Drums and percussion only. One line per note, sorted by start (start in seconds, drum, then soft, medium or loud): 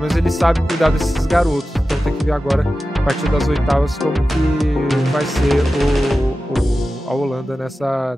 0.10 kick medium
0.10 closed hi-hat medium
0.40 kick loud
0.40 closed hi-hat medium
0.55 closed hi-hat soft
0.70 snare medium
0.70 clap medium
0.70 clap loud
0.70 closed hi-hat medium
1.01 open hi-hat medium
1.30 kick loud
1.30 closed hi-hat medium
1.30 crash medium
1.60 closed hi-hat medium
1.75 kick loud
1.90 snare loud
1.90 clap loud
1.90 closed hi-hat medium
2.20 kick loud
2.20 closed hi-hat medium
2.50 kick medium
2.50 closed hi-hat medium
2.80 closed hi-hat medium
3.10 snare medium
3.10 clap loud
3.10 closed hi-hat medium
3.40 closed hi-hat medium
3.70 kick loud
3.70 closed hi-hat medium
4.01 closed hi-hat medium
4.15 kick loud
4.30 snare medium
4.30 clap loud
4.30 closed hi-hat medium
4.60 kick medium
4.60 closed hi-hat medium
4.91 snare medium
4.91 closed hi-hat medium
4.98 snare medium
5.06 snare medium
5.13 snare medium
5.21 snare medium
5.21 closed hi-hat medium
5.28 snare medium
5.36 snare medium
5.43 snare medium
5.51 snare medium
5.51 closed hi-hat medium
5.58 snare medium
5.66 snare medium
5.73 snare medium
5.80 snare loud
5.80 closed hi-hat medium
5.88 snare medium
5.95 snare loud
6.03 snare medium
6.11 kick loud
6.11 snare medium
6.56 kick loud
6.56 crash medium